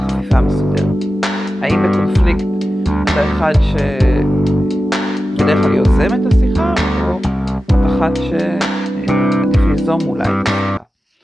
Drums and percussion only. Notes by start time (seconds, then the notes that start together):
0.09 closed hi-hat
0.31 kick, closed hi-hat
0.77 closed hi-hat
1.01 closed hi-hat
1.24 clap, closed hi-hat
1.47 closed hi-hat
1.70 closed hi-hat
1.94 closed hi-hat
2.16 kick, closed hi-hat
2.40 closed hi-hat
2.62 closed hi-hat
2.86 closed hi-hat
3.08 clap, closed hi-hat
3.54 kick, closed hi-hat
3.78 closed hi-hat
4.00 kick, closed hi-hat
4.47 closed hi-hat
4.71 closed hi-hat
4.93 clap, closed hi-hat
5.17 closed hi-hat
5.39 closed hi-hat
5.63 closed hi-hat
5.85 kick, closed hi-hat
6.09 closed hi-hat
6.31 kick, closed hi-hat
6.55 closed hi-hat
6.77 clap, closed hi-hat
7.23 closed hi-hat
7.47 closed hi-hat
7.69 kick, closed hi-hat
8.16 closed hi-hat
8.40 closed hi-hat
8.62 clap, closed hi-hat
8.86 closed hi-hat
9.08 closed hi-hat
9.32 closed hi-hat
9.54 kick, closed hi-hat
9.78 closed hi-hat
10.00 closed hi-hat
10.24 closed hi-hat
10.47 clap, closed hi-hat